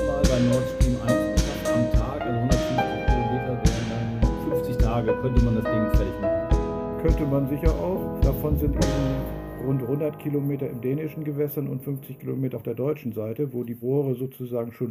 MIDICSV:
0, 0, Header, 1, 3, 480
1, 0, Start_track
1, 0, Key_signature, -4, "major"
1, 0, Tempo, 571973
1, 1626, Time_signature, 4, 2, 24, 8
1, 12504, End_track
2, 0, Start_track
2, 0, Title_t, "Upright piano"
2, 0, Program_c, 0, 0
2, 0, Control_c, 0, 64, 127
2, 0, Note_on_c, 0, 44, 40
2, 0, Note_on_c, 0, 51, 40
2, 0, Note_on_c, 0, 60, 47
2, 0, Note_on_c, 0, 72, 79
2, 394, Note_off_c, 0, 72, 0
2, 405, Note_off_c, 0, 60, 0
2, 427, Note_on_c, 0, 72, 65
2, 446, Note_on_c, 0, 60, 55
2, 884, Note_off_c, 0, 60, 0
2, 899, Note_off_c, 0, 44, 0
2, 901, Note_off_c, 0, 51, 0
2, 903, Note_on_c, 0, 75, 88
2, 912, Note_on_c, 0, 44, 38
2, 913, Note_on_c, 0, 51, 32
2, 921, Note_off_c, 0, 72, 0
2, 921, Note_on_c, 0, 60, 47
2, 921, Note_on_c, 0, 63, 57
2, 1126, Note_off_c, 0, 44, 0
2, 1127, Note_off_c, 0, 51, 0
2, 1131, Note_off_c, 0, 60, 0
2, 1360, Note_off_c, 0, 63, 0
2, 1373, Note_off_c, 0, 75, 0
2, 1385, Note_on_c, 0, 75, 81
2, 1402, Note_on_c, 0, 63, 69
2, 1831, Note_off_c, 0, 75, 0
2, 1840, Note_off_c, 0, 63, 0
2, 1852, Note_on_c, 0, 77, 75
2, 1872, Note_on_c, 0, 65, 54
2, 2092, Note_off_c, 0, 65, 0
2, 2093, Note_on_c, 0, 75, 65
2, 2105, Note_off_c, 0, 77, 0
2, 2112, Note_on_c, 0, 63, 52
2, 2331, Note_off_c, 0, 63, 0
2, 2334, Note_on_c, 0, 79, 89
2, 2339, Note_on_c, 0, 44, 46
2, 2346, Note_off_c, 0, 75, 0
2, 2347, Note_on_c, 0, 51, 41
2, 2349, Note_on_c, 0, 60, 53
2, 2349, Note_on_c, 0, 67, 61
2, 2561, Note_off_c, 0, 79, 0
2, 2569, Note_off_c, 0, 67, 0
2, 2580, Note_on_c, 0, 80, 70
2, 2593, Note_on_c, 0, 68, 58
2, 3027, Note_off_c, 0, 44, 0
2, 3030, Note_off_c, 0, 51, 0
2, 3031, Note_off_c, 0, 60, 0
2, 3267, Note_off_c, 0, 80, 0
2, 3273, Note_off_c, 0, 68, 0
2, 3540, Note_on_c, 0, 52, 39
2, 3546, Note_on_c, 0, 56, 36
2, 3548, Note_on_c, 0, 59, 47
2, 3554, Control_c, 0, 64, 0
2, 3694, Control_c, 0, 64, 127
2, 3775, Note_off_c, 0, 59, 0
2, 3786, Note_on_c, 0, 71, 66
2, 3787, Note_on_c, 0, 59, 46
2, 4230, Note_off_c, 0, 71, 0
2, 4231, Note_off_c, 0, 59, 0
2, 4262, Note_on_c, 0, 71, 85
2, 4271, Note_on_c, 0, 59, 57
2, 4713, Note_off_c, 0, 59, 0
2, 4743, Note_on_c, 0, 75, 83
2, 4755, Note_on_c, 0, 63, 51
2, 4756, Note_off_c, 0, 71, 0
2, 5188, Note_off_c, 0, 75, 0
2, 5195, Note_off_c, 0, 63, 0
2, 5227, Note_on_c, 0, 76, 75
2, 5240, Note_on_c, 0, 64, 59
2, 5426, Note_off_c, 0, 52, 0
2, 5429, Note_off_c, 0, 56, 0
2, 5453, Note_on_c, 0, 80, 66
2, 5454, Note_off_c, 0, 64, 0
2, 5457, Note_on_c, 0, 52, 40
2, 5465, Note_on_c, 0, 56, 32
2, 5469, Note_on_c, 0, 59, 44
2, 5469, Note_on_c, 0, 68, 56
2, 5471, Note_off_c, 0, 76, 0
2, 5778, Note_off_c, 0, 52, 0
2, 5782, Note_off_c, 0, 56, 0
2, 5784, Note_off_c, 0, 59, 0
2, 6668, Note_on_c, 0, 52, 31
2, 6670, Note_on_c, 0, 56, 33
2, 6673, Note_on_c, 0, 59, 35
2, 6864, Note_off_c, 0, 80, 0
2, 6872, Note_off_c, 0, 68, 0
2, 6881, Note_off_c, 0, 52, 0
2, 6882, Note_off_c, 0, 56, 0
2, 6884, Note_off_c, 0, 59, 0
2, 7353, Note_on_c, 0, 63, 55
2, 7375, Note_on_c, 0, 68, 51
2, 7384, Note_on_c, 0, 32, 50
2, 7392, Control_c, 0, 64, 0
2, 7395, Note_on_c, 0, 72, 51
2, 7410, Note_on_c, 0, 75, 64
2, 7562, Control_c, 0, 64, 127
2, 10514, Note_off_c, 0, 63, 0
2, 10526, Note_off_c, 0, 68, 0
2, 10530, Note_off_c, 0, 32, 0
2, 10535, Note_off_c, 0, 72, 0
2, 10543, Note_off_c, 0, 75, 0
2, 11411, Control_c, 0, 64, 0
2, 12504, End_track
3, 0, Start_track
3, 0, Title_t, "Drums"
3, 197, Note_on_c, 9, 38, 92
3, 199, Note_on_c, 9, 36, 97
3, 201, Note_on_c, 9, 42, 82
3, 281, Note_off_c, 9, 38, 0
3, 283, Note_off_c, 9, 36, 0
3, 285, Note_off_c, 9, 42, 0
3, 440, Note_on_c, 9, 42, 66
3, 524, Note_off_c, 9, 42, 0
3, 676, Note_on_c, 9, 36, 92
3, 679, Note_on_c, 9, 42, 59
3, 760, Note_off_c, 9, 36, 0
3, 763, Note_off_c, 9, 42, 0
3, 909, Note_on_c, 9, 42, 58
3, 993, Note_off_c, 9, 42, 0
3, 1147, Note_on_c, 9, 38, 83
3, 1150, Note_on_c, 9, 36, 96
3, 1150, Note_on_c, 9, 42, 83
3, 1231, Note_off_c, 9, 38, 0
3, 1234, Note_off_c, 9, 36, 0
3, 1234, Note_off_c, 9, 42, 0
3, 1384, Note_on_c, 9, 42, 69
3, 1468, Note_off_c, 9, 42, 0
3, 1628, Note_on_c, 9, 36, 87
3, 1712, Note_off_c, 9, 36, 0
3, 2103, Note_on_c, 9, 38, 86
3, 2107, Note_on_c, 9, 36, 84
3, 2187, Note_off_c, 9, 38, 0
3, 2190, Note_off_c, 9, 36, 0
3, 2585, Note_on_c, 9, 36, 85
3, 2669, Note_off_c, 9, 36, 0
3, 3062, Note_on_c, 9, 36, 92
3, 3063, Note_on_c, 9, 38, 93
3, 3146, Note_off_c, 9, 36, 0
3, 3147, Note_off_c, 9, 38, 0
3, 3545, Note_on_c, 9, 36, 89
3, 3628, Note_off_c, 9, 36, 0
3, 4025, Note_on_c, 9, 36, 85
3, 4109, Note_off_c, 9, 36, 0
3, 4505, Note_on_c, 9, 36, 89
3, 4589, Note_off_c, 9, 36, 0
3, 4984, Note_on_c, 9, 36, 91
3, 5068, Note_off_c, 9, 36, 0
3, 5466, Note_on_c, 9, 36, 86
3, 5549, Note_off_c, 9, 36, 0
3, 5945, Note_on_c, 9, 36, 77
3, 6029, Note_off_c, 9, 36, 0
3, 6424, Note_on_c, 9, 36, 79
3, 6508, Note_off_c, 9, 36, 0
3, 6902, Note_on_c, 9, 36, 86
3, 6903, Note_on_c, 9, 48, 37
3, 6986, Note_off_c, 9, 36, 0
3, 6987, Note_off_c, 9, 48, 0
3, 7144, Note_on_c, 9, 45, 63
3, 7228, Note_off_c, 9, 45, 0
3, 7264, Note_on_c, 9, 43, 63
3, 7348, Note_off_c, 9, 43, 0
3, 7389, Note_on_c, 9, 38, 75
3, 7389, Note_on_c, 9, 43, 76
3, 7389, Note_on_c, 9, 52, 54
3, 7473, Note_off_c, 9, 38, 0
3, 7473, Note_off_c, 9, 43, 0
3, 7473, Note_off_c, 9, 52, 0
3, 12504, End_track
0, 0, End_of_file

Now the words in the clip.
Mal bei Nord Stream 1 geschafft am Tag. Also 150 Kilometer wären dann 50 Tage, könnte man das Ding fertig machen. Könnte man sicher auch. Davon sind eben rund 100 Kilometer im dänischen Gewässern und 50 Kilometer auf der deutschen Seite, wo die Bohre sozusagen schon